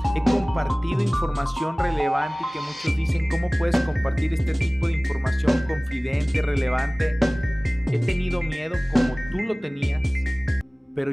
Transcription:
0.04 A#1 G#5, closed hi-hat
0.26 G5, snare, closed hi-hat
0.48 G#1 A#5
0.69 A#1 C6, closed hi-hat
0.91 A#2, closed hi-hat
0.99 closed hi-hat
1.06 closed hi-hat
1.13 F1 D6, closed hi-hat
1.35 closed hi-hat
1.46 C6
1.56 A#5, closed hi-hat
1.78 F1 G#5, open hi-hat
2.00 G5, reverse cymbal
2.22 A#5
2.43 C6
2.87 C2 D7, closed hi-hat
3.09 C2, closed hi-hat
3.20 C7
3.30 A#6, closed hi-hat
3.52 C2 G#6, closed hi-hat
3.74 G6, snare, closed hi-hat
3.96 C2 A#6
4.17 C2 C7, closed hi-hat
4.39 C2, closed hi-hat
4.46 closed hi-hat
4.54 closed hi-hat
4.61 C2 D7, closed hi-hat
4.83 C2, closed hi-hat
4.94 C7
5.04 A#6, closed hi-hat
5.26 C2 G#6, closed hi-hat
5.48 G6, snare, closed hi-hat
5.69 A#6
5.91 C7, closed hi-hat
6.13 C2, closed hi-hat
6.20 closed hi-hat
6.28 closed hi-hat
6.35 A#1 D7, closed hi-hat
6.56 A#1, closed hi-hat
6.67 C7
6.78 A#6, closed hi-hat
7.00 A#1 G#6, closed hi-hat
7.22 G6, snare, closed hi-hat
7.43 G#1 A#6
7.65 A#1 C7, closed hi-hat
7.87 A#2, closed hi-hat
7.94 closed hi-hat
8.01 closed hi-hat
8.08 F1 D7, closed hi-hat
8.30 closed hi-hat
8.41 C7
8.52 A#6, closed hi-hat
8.74 F1 G#6, open hi-hat
8.95 G6, snare, closed hi-hat
9.17 A#6
9.39 C7
9.82 C2 D7, closed hi-hat
10.04 C2, closed hi-hat
10.15 C7
10.26 A#6, closed hi-hat
10.48 C2 G#6, closed hi-hat

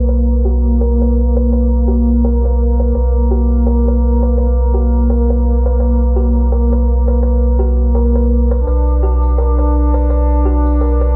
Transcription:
Already playing: B1 A#3
0.09 B4
0.45 F#4
0.81 A#4
1.02 B4
1.37 B4
1.53 B4
1.88 F#4
2.25 A#4
2.45 B4
2.80 B4
2.95 B1 B4
3.31 F#4
3.67 A#4
3.88 B4
4.23 B4
4.38 B4
4.74 F#4
5.10 A#4
5.30 B4
5.66 B4
5.80 B4
6.16 F#4
6.52 A#4
6.72 B4
7.08 B4
7.23 B4
7.59 F#4
7.95 A#4
8.16 B4
8.51 B4
8.67 B1 D4 B4, tambourine
8.87 tambourine
9.03 F#4
9.23 tambourine
9.38 A#4, tambourine
9.58 B4, tambourine
9.94 B4, tambourine, triangle
10.09 B4, tambourine
10.30 tambourine
10.45 F#4
10.67 tambourine
10.81 A#4, tambourine
11.00 B4, tambourine, triangle

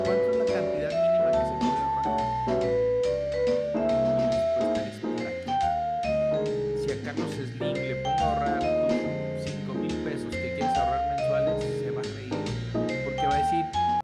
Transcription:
Already playing: G3 C#4 F#4 B4 E5
0.05 A2 B4, ride
0.19 G2
0.33 E2, ride
0.47 G2 G3 C#4 F#4 B4 D5 E5, hi-hat pedal, ride
0.62 E2
0.76 D2
0.90 E2 E5, ride
1.19 F#3 B3 E4 A4 B4
1.33 D2 A5, ride
1.61 A5, snare, ride
1.75 C#2, hi-hat pedal
2.03 A3 D4 G4 C#5 F#5, kick, ride
2.18 B1, ride
2.47 G3 C#4 F#4 B4 E5, snare
2.61 A1 B4, ride
3.03 C#2 D5, hi-hat pedal, ride
3.32 B4, ride
3.47 D2 D5, snare, ride
3.74 A#3 D4 E4 G#4 C5 E5, kick
3.89 C2, ride
4.04 snare
4.17 snare
4.32 E2, hi-hat pedal, ride
4.59 A#3 D#4 E4 G#4 C5, ride
4.75 G#2, ride
5.03 F3 A#3 D#4 G#4 C5, muted upright bass stroke
5.18 F2 C5, ride
5.46 G5, snare
5.60 D#2 F5, hi-hat pedal, ride
6.03 D2 D#5, ride
6.31 D#3 G#3 D4 G#4 A#4 G5
6.46 C2, ride
6.88 G#1, hi-hat pedal, ride
7.03 snare
7.17 D#3 G#3 D4 G4 A#4, snare, ride
7.32 A#1, ride
7.60 G3 C4 F4 A#4 D5
7.75 C2 C5, ride
8.05 G5
8.18 D2 F5, hi-hat pedal, ride
8.46 F3 A#3 D#4 G#4 C5, ride
8.61 D#2 D#5, ride
8.89 F3 A#3 D#4 G#4 C5, snare, ride
9.04 F2 D3 G#3 G4 C5 D#5
9.46 G2, hi-hat pedal, ride
9.74 F3 A#3 D#4 G#4 C5
9.89 D#2, hi-hat pedal, ride
10.04 C2
10.17 G#1
10.32 F2 C5, ride
10.60 G5, snare
10.74 C#2 F5, hi-hat pedal, ride
11.18 C2 D#5, ride
11.46 D#3 G#3 D4 G#4 A#4 G5, kick
11.61 F1, ride
12.03 G#1, hi-hat pedal, ride
12.31 D#3 G#3 D4 G4 A#4, ride
12.46 A#1, hi-hat pedal, ride
12.74 F3 A#3 D#4 G#4 D#5
12.88 C2 C5, ride
13.18 G5
13.31 D#2, hi-hat pedal, ride
13.73 F2 G#5, ride
13.87 snare

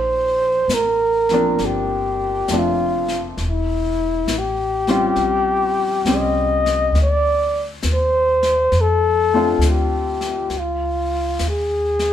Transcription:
Already playing: A#1 D#4 C5
0.68 A1, snare, hi-hat pedal
0.74 A#4
1.29 F3 A#3 C4, snare
1.34 D4
1.59 G1, brush sweep, snare
1.65 G4
2.48 F1 F3 A3 C4, snare, hi-hat pedal
2.53 D4
2.58 F4
3.08 snare
3.38 E1, brush sweep, snare
3.48 E4
4.27 A1, snare, hi-hat pedal
4.38 G4
4.87 G3 C4 C#4 F4, snare
5.16 A#1, brush sweep, snare
6.05 C2 G3 C4 C#4 G4, snare, hi-hat pedal
6.15 D#5
6.66 snare
6.93 D2, brush sweep, snare
7.02 D5
7.83 D#2, snare, hi-hat pedal
7.93 C5
8.43 snare
8.72 F2, brush sweep, snare
8.81 A4
9.34 A3 C4 D4 F4
9.59 D2, snare, hi-hat pedal
9.70 G4
10.21 snare
10.50 C#2, brush sweep, snare
10.58 F4
11.39 D#2, snare, hi-hat pedal
11.49 G#4
11.99 snare

